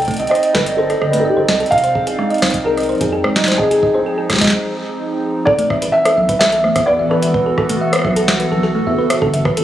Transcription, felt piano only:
Already playing: G5
0.30 D#5
0.53 B4
0.77 A4
1.11 B4
1.20 A4
1.29 G4
1.38 A4
1.71 F5
2.64 A#4
3.58 G#4
5.45 D5
5.92 E5
6.39 E5
6.86 D5
7.09 B4

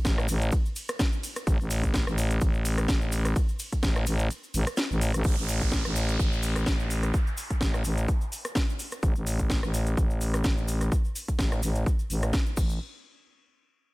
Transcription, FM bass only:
0.05 A1
0.29 A1
1.47 A1
1.60 A1
2.07 A1
2.41 A1
2.89 A1
3.83 A1
4.07 A1
4.54 A1
4.91 A1
5.14 A1
5.25 A1
5.38 A1
5.85 A1
6.19 A1
6.67 A1
7.61 A1
7.85 A1
9.03 A1
9.16 A1
9.63 A1
9.97 A1
10.45 A1
11.39 A1
11.63 A1
12.10 A1
12.57 A1

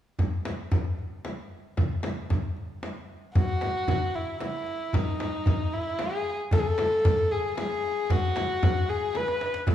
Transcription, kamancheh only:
3.36 F#4
4.15 E4
4.42 E4
4.94 D#4
5.73 E4
5.99 G#4
6.53 A4
6.59 G#4
6.66 A4
7.31 G#4
7.58 G#4
8.11 F#4
8.90 G#4
9.17 B4
9.70 A4

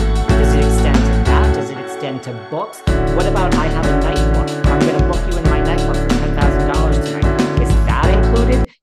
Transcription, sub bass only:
Already playing: G#1
0.30 A1
1.26 C#2
2.88 D1
3.84 F#1
4.17 A1
5.14 E1
5.46 D1
6.42 F#1
6.75 A1
7.70 G#1
8.04 A1

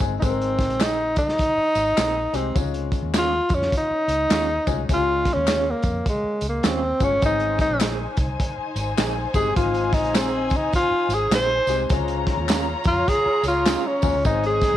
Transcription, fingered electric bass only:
0.01 G1
0.22 G#1
0.70 A#1
1.17 C2
1.57 muted fingered electric bass stroke
1.75 G#1
1.98 A#1
2.33 C2
2.56 C#2
3.03 D#2
3.50 F2
3.91 muted fingered electric bass stroke
4.08 C#2
4.30 D#2
4.67 C2
4.89 C#2
5.36 D#2
5.84 F2
6.24 muted fingered electric bass stroke
6.42 C#2
6.64 D#2
7.00 G1
7.22 G#1
7.69 A#1
8.18 C2
8.58 muted fingered electric bass stroke
8.76 G#1
8.98 A#1
9.34 G1
9.56 G#1
10.03 A#1
10.51 C2
10.91 muted fingered electric bass stroke
11.09 G#1
11.31 A#1
11.67 C2
11.90 C#2
12.37 D#2
12.86 F2
13.26 muted fingered electric bass stroke
13.43 C#2
14.03 D#2
14.13 C#2
14.25 G#1
14.73 A#1

